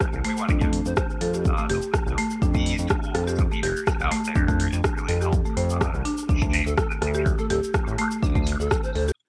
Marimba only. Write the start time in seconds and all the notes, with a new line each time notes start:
0.25 A3
0.49 D4
0.61 A3
1.21 A4
1.34 G4
1.58 A3
1.70 G4
2.18 A3
2.42 D4
2.55 A3
3.15 A4
3.27 G4
3.52 A3
3.63 G4
4.11 A3
4.36 D4
4.48 A3
5.08 A4
5.21 G4
5.45 A3
5.57 C5
6.05 D4
6.29 D4
6.42 A3
7.02 A4
7.15 G4
7.39 A3
7.50 G4
7.99 A3
8.23 D4
8.36 A3
8.96 A4
9.08 G4